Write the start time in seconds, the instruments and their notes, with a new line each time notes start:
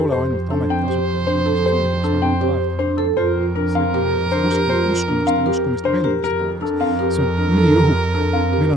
Already playing: vibraphone G4, grand piano A4
0.12 double bass section F2, vibraphone G4, grand piano C5, soprano saxophone C5
0.50 vibraphone D4, grand piano A4
0.69 vibraphone C4, grand piano G5
0.88 grand piano G4, vibraphone C5
1.27 vibraphone D4, grand piano C5
1.46 grand piano A4, vibraphone A4
1.65 vibraphone G4, grand piano C5
2.03 vibraphone D4, grand piano A4
2.22 vibraphone C4, grand piano G5
2.41 grand piano G4, vibraphone C5
2.79 vibraphone D4, grand piano C5
2.97 grand piano A4, vibraphone A4
3.17 double bass section F2, vibraphone F4, soprano saxophone A#4, grand piano C5
3.55 vibraphone D4, grand piano A#4
3.75 vibraphone C4, grand piano F5
3.94 grand piano G4, vibraphone A#4
4.32 vibraphone D4, grand piano C5
4.51 vibraphone G4, grand piano A#4
4.69 vibraphone F4, grand piano C5
5.08 vibraphone D4, grand piano A#4
5.27 vibraphone C4, grand piano F5
5.46 grand piano G4, vibraphone A#4
5.84 vibraphone D4, grand piano C5
6.04 vibraphone G4, grand piano A#4
6.23 double bass section F2, vibraphone G4, soprano saxophone A#4, grand piano A#4
6.61 vibraphone D4, grand piano A4
6.80 vibraphone C4, grand piano F5
6.99 grand piano G4, vibraphone A#4
7.38 vibraphone D4, grand piano A#4
7.57 vibraphone A4, grand piano A4
7.76 vibraphone G4, grand piano A#4
8.14 vibraphone D4, grand piano A4
8.33 vibraphone C4, grand piano F5
8.52 grand piano G4, vibraphone A#4